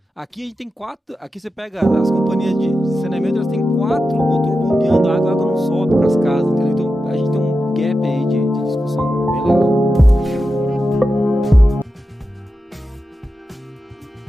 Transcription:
1.82 analog synth pad D#3 A#3 C4 G4 A#4, grand piano G3 A#3
1.86 grand piano C4 D#4
1.91 grand piano A#4
3.90 grand piano A4 F5
4.19 grand piano A#4 G5
4.70 grand piano G4 D#5
4.89 grand piano F3 A#3 C#4 D#4, analog synth pad C#4 F#4
4.94 grand piano F#3 A#4
5.89 grand piano F3 A3, analog synth pad A3 A4
5.93 analog synth pad D3 F4 C5, grand piano C4 D4
5.98 grand piano G#4
6.04 grand piano A4
8.98 grand piano C6
9.28 grand piano A5
9.45 analog synth pad C#3 G#3 G#4, grand piano F3 G#3
9.49 grand piano C4 C#4 F5
9.54 grand piano G4
9.60 grand piano G#4
9.99 kick
11.02 cross-stick
11.52 kick

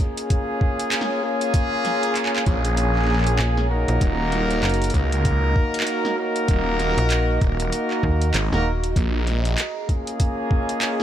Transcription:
Already playing: ambient pad G#4 C#5 D#5 A#5
0.00 horn section A#3 C#4 F4 G#4
0.17 closed hi-hat
0.30 kick, closed hi-hat
0.61 kick
0.79 closed hi-hat
0.92 clap, closed hi-hat
1.01 snare
1.23 horn section A#3 C#4 F4 G#4
1.41 closed hi-hat
1.54 kick, closed hi-hat
1.85 snare, closed hi-hat
2.03 closed hi-hat
2.16 clap, closed hi-hat
2.26 clap
2.36 clap
2.46 detuned saw bass A#1, horn section A#3 C#4 F4 G#4, kick, closed hi-hat
2.65 closed hi-hat
2.77 closed hi-hat
2.96 clap
2.99 clap
3.02 clap
3.05 clap
3.08 clap
3.13 clap
3.17 clap
3.22 clap
3.27 closed hi-hat
3.39 fm bass A#1, clap
3.57 snare
3.70 horn section A#3 D#4 F#4 A#4
3.88 fm bass A#1, closed hi-hat
4.01 detuned saw bass D#1, ambient pad F#4, kick, closed hi-hat
4.32 snare, closed hi-hat
4.51 closed hi-hat
4.63 fm bass F#1, clap, closed hi-hat
4.69 closed hi-hat
4.74 closed hi-hat
4.82 closed hi-hat
4.84 closed hi-hat
4.90 detuned saw bass C#2, ambient pad D#5, closed hi-hat
4.94 horn section A#3 D#4 F#4 A#4, kick, closed hi-hat
5.12 closed hi-hat
5.25 kick, closed hi-hat
5.56 kick
5.74 closed hi-hat
5.80 clap
5.87 closed hi-hat
6.05 snare
6.18 horn section A#3 D#4 F#4 A#4
6.36 closed hi-hat
6.48 detuned saw bass D#1, kick, closed hi-hat
6.79 snare, closed hi-hat
6.98 fm bass A#1, closed hi-hat
7.10 clap, closed hi-hat
7.41 detuned saw bass D#1, horn section A#3 D#4 F#4 A#4, kick, closed hi-hat
7.60 closed hi-hat
7.72 closed hi-hat
7.91 clap
8.03 fm bass D#2, kick
8.22 closed hi-hat
8.34 detuned saw bass G#1, clap, closed hi-hat
8.52 fm bass D#1, horn section A#3 D#4 F#4 A#4, snare
8.84 closed hi-hat
8.96 detuned saw bass A#1, ambient pad G#4, kick, closed hi-hat
9.27 ambient pad A#5, snare, closed hi-hat
9.45 closed hi-hat
9.58 clap, closed hi-hat
9.89 horn section A#3 C#4 F4 G#4, ambient pad C#5, kick, closed hi-hat
10.07 closed hi-hat
10.20 kick, closed hi-hat
10.51 kick
10.69 closed hi-hat
10.82 clap, closed hi-hat
11.00 snare

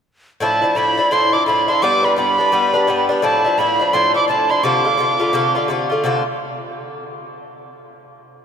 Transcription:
0.40 bouzouki A2 F3 D4 E4, tin whistle A5
0.62 bouzouki F3 D4 E4
0.75 bouzouki A2 F3 D4 E4, tin whistle B5
0.97 bouzouki F3 D4 E4
1.11 bouzouki A2 F3 D4 E4, tin whistle C6
1.33 bouzouki F3 D4 E4, tin whistle D6
1.46 bouzouki A2 F3 D4 E4, tin whistle B5
1.68 bouzouki F3 D4 E4, tin whistle C6
1.82 bouzouki G2 G3 B3 D4, tin whistle D6
2.03 bouzouki G3 B3 D4, tin whistle B5
2.16 bouzouki G2 G3 B3 D4, tin whistle B5
2.38 bouzouki G3 B3 D4
2.52 bouzouki G2 G3 B3 D4
2.74 bouzouki G3 B3 D4
2.87 bouzouki G2 G3 B3 D4
3.09 bouzouki G3 B3 D4
3.22 bouzouki A2 F3 D4 E4, tin whistle A5
3.45 bouzouki F3 D4 E4
3.58 bouzouki A2 F3 D4 E4, tin whistle B5
3.79 bouzouki F3 D4 E4
3.93 bouzouki A2 F3 D4 E4, tin whistle C6
4.14 bouzouki F3 D4 E4, tin whistle D6
4.28 bouzouki A2 F3 D4 E4, tin whistle A5
4.50 bouzouki F3 D4 E4, tin whistle C6
4.63 bouzouki C3 D3 A3 F4, tin whistle D6
4.85 bouzouki D3 A3 F4
4.97 bouzouki C3 D3 A3 F4
5.19 bouzouki D3 A3 F4
5.33 bouzouki C3 D3 A3 F4
5.55 bouzouki D3 A3 F4
5.68 bouzouki C3 D3 A3 F4
5.90 bouzouki D3 A3 F4
6.04 bouzouki C3 D3 A3 F4

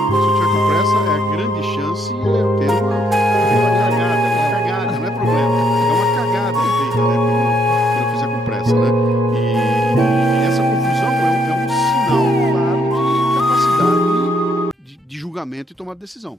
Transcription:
Already playing: synth keys C#3 G#3 D#4 F4 C5, flute A#5
0.09 synth keys G#2 G#3 G4, flute C6
0.13 synth keys C5
0.51 synth keys G#2 G#3 G4
0.56 synth keys D#5
2.23 synth keys G#2 G#3 G4
2.28 synth keys A#4
2.34 synth keys C5
2.68 synth keys G#4 F5, flute A#5
2.91 synth keys C5 G#5
3.11 synth keys A#4 G5, flute G#5
3.34 synth keys G4 D#5
3.51 synth keys A#2 A#3 G#4
3.56 synth keys C5
3.63 synth keys C#5
3.91 flute A#5
3.98 flute G#5
5.23 synth keys A#2 A#3 G#4, flute A#5
5.28 synth keys C5
5.34 synth keys C#5
6.55 flute C#6
6.91 synth keys A#2, flute A#5
6.96 synth keys A#3 G#4 C5, flute G#5
7.05 synth keys C#5
8.66 synth keys A#2 A#3 G#4
8.70 synth keys B4
8.77 synth keys C5
9.55 flute G#5
9.94 synth keys C3 A#3 E4, flute G5
9.99 synth keys C#5
10.83 flute G5
11.69 flute A#5
12.09 synth keys C3 A#3 E4
12.14 synth keys G4
12.91 flute C6
12.97 flute C#6
13.40 flute D#6
13.80 synth keys F3 D#4 G4
13.85 synth keys G#4

